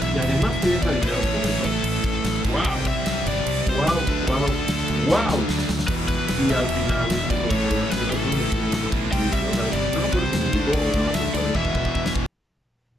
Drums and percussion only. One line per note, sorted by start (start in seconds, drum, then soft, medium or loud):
0.02 crash medium
0.22 crash medium
0.42 kick medium
0.42 crash medium
0.62 snare loud
0.62 crash medium
0.82 kick medium
0.82 crash medium
1.03 kick loud
1.03 crash loud
1.23 kick medium
1.23 crash medium
1.44 snare loud
1.44 crash medium
1.64 crash medium
1.84 crash loud
2.04 kick medium
2.04 crash medium
2.24 snare loud
2.24 crash medium
2.44 kick medium
2.44 crash medium
2.64 kick loud
2.64 crash medium
2.85 kick medium
2.85 crash medium
3.06 snare loud
3.06 crash medium
3.26 crash medium
3.46 crash loud
3.67 kick medium
3.67 crash medium
3.87 snare loud
3.87 crash medium
4.07 kick medium
4.07 crash medium
4.28 kick loud
4.28 crash medium
4.48 kick medium
4.48 crash medium
4.68 snare loud
4.68 crash medium
4.88 crash medium
5.09 snare medium
5.29 snare medium
5.49 snare medium
5.59 snare medium
5.69 snare loud
5.79 snare loud
5.88 kick loud
5.88 crash loud
6.08 kick loud
6.08 crash medium
6.28 snare loud
6.28 crash medium
6.49 crash medium
6.69 crash medium
6.89 kick medium
6.89 crash medium
7.10 snare loud
7.10 crash medium
7.30 kick medium
7.30 crash medium
7.51 kick loud
7.51 crash medium
7.71 kick loud
7.71 crash medium
7.91 snare loud
7.91 crash medium
8.12 crash medium
8.32 crash loud
8.52 kick medium
8.52 crash medium
8.72 snare loud
8.72 crash medium
8.92 kick medium
8.92 crash medium
9.13 kick loud
9.13 crash loud
9.33 kick medium
9.33 crash medium
9.53 snare loud
9.53 crash medium
9.73 crash medium
9.93 crash medium
10.12 kick medium
10.12 crash medium
10.33 snare loud
10.33 crash medium
10.53 kick medium
10.53 crash medium
10.73 kick loud
10.73 crash medium
10.94 kick medium
10.94 crash medium
11.14 snare loud
11.14 crash medium
11.34 crash medium
11.55 kick medium
11.65 kick medium
11.75 kick medium
11.85 kick medium
11.95 kick medium
12.06 snare medium
12.16 kick loud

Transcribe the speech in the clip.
Y además te deja dinero por eso. ¡Wow! ¡Wow! ¡Wow! ¡Wow! Y al final le pregunté, ¿y el ratón de los dientes? Y dijo, no. O sea, no me acuerdo si me dijo o nada más me quedó así como,